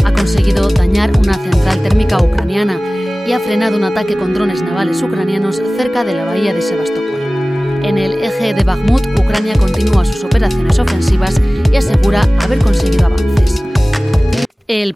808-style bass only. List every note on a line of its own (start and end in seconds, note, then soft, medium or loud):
0.00 0.36 A1 loud
0.38 0.56 A1 loud
0.57 0.75 A1 loud
0.76 1.13 C#2 loud
1.14 1.32 C#2 loud
1.52 1.89 G#2 loud
1.90 2.11 E2 loud
2.10 2.19 C#3 loud
2.19 2.47 C#2 loud
8.59 8.87 F#1 loud
8.88 9.16 F#1 loud
9.17 9.35 F#1 loud
9.55 9.73 F#1 loud
9.74 9.92 C#2 loud
9.93 10.12 E1 loud
10.31 10.68 E1 loud
10.70 11.06 E2 loud
11.08 11.35 E1 loud
11.36 11.57 E1 loud
11.56 11.65 E2 loud
11.65 11.86 A1 loud
11.84 11.93 C#3 loud
11.94 12.21 A1 loud
12.22 12.59 A1 loud
12.61 12.79 A1 loud
12.80 12.98 A1 loud
12.99 13.36 C#2 loud
13.37 13.55 C#2 loud
13.75 14.12 G#2 loud
14.13 14.34 E2 loud
14.33 14.45 C#3 loud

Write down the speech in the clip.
ha conseguido dañar una central térmica ucraniana y ha frenado un ataque con drones navales ucranianos cerca de la bahía de Sebastopol. En el eje de Bakhmut, Ucrania continúa sus operaciones ofensivas y asegura haber conseguido avances. El